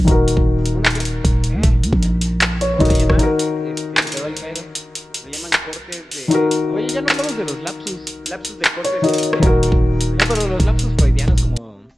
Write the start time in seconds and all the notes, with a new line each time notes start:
0.05 D#1 D#3 D#4, kick, closed hi-hat
0.09 F#4 A#4
0.28 closed hi-hat
0.37 D#1, kick
0.66 closed hi-hat
0.85 clap, closed hi-hat
0.90 closed hi-hat
0.95 closed hi-hat
1.00 closed hi-hat
1.05 closed hi-hat
1.25 D#1, kick, closed hi-hat
1.44 closed hi-hat
1.54 D#2
1.63 D#1, kick, closed hi-hat
1.83 D#2, closed hi-hat
1.93 A#1, kick
2.03 closed hi-hat
2.21 closed hi-hat
2.41 clap, closed hi-hat
2.61 C#5, closed hi-hat
2.78 D#1 D#3 D#4 F#4 A#4 D#5, kick, closed hi-hat
2.85 closed hi-hat
2.90 D#1, kick, closed hi-hat
2.95 closed hi-hat
3.00 closed hi-hat
3.10 D#1, kick, cross-stick
3.16 D#3 D#4, closed hi-hat
3.21 F#4 A#4
3.39 closed hi-hat
3.77 closed hi-hat
3.97 clap, closed hi-hat
4.02 closed hi-hat
4.07 closed hi-hat
4.12 closed hi-hat
4.17 closed hi-hat
4.37 closed hi-hat
4.56 closed hi-hat
4.75 closed hi-hat
4.95 closed hi-hat
5.14 closed hi-hat
5.33 open hi-hat
5.53 clap, closed hi-hat
5.73 closed hi-hat
5.92 closed hi-hat
6.11 open hi-hat
6.28 D#3 D#4, closed hi-hat
6.32 F#4 A#4
6.51 closed hi-hat
6.89 closed hi-hat
7.09 clap, closed hi-hat
7.14 closed hi-hat
7.19 closed hi-hat
7.24 closed hi-hat
7.29 closed hi-hat
7.48 closed hi-hat
7.67 closed hi-hat
7.87 closed hi-hat
8.07 closed hi-hat
8.26 closed hi-hat
8.45 closed hi-hat
8.64 clap, closed hi-hat
8.84 C#5, closed hi-hat
9.02 D#3 D#4 F#4 A#4 D#5, closed hi-hat
9.09 closed hi-hat
9.14 closed hi-hat
9.18 closed hi-hat
9.23 closed hi-hat
9.33 cross-stick
9.40 D#1 D#3 D#4, kick, closed hi-hat
9.44 F#4 A#4
9.63 closed hi-hat
9.72 D#1, kick
10.01 closed hi-hat
10.21 clap, closed hi-hat
10.26 closed hi-hat
10.30 closed hi-hat
10.35 closed hi-hat
10.40 closed hi-hat
10.60 D#1, kick, closed hi-hat
10.79 closed hi-hat
10.99 D#1, kick, closed hi-hat
11.19 closed hi-hat
11.28 D#1, kick
11.38 closed hi-hat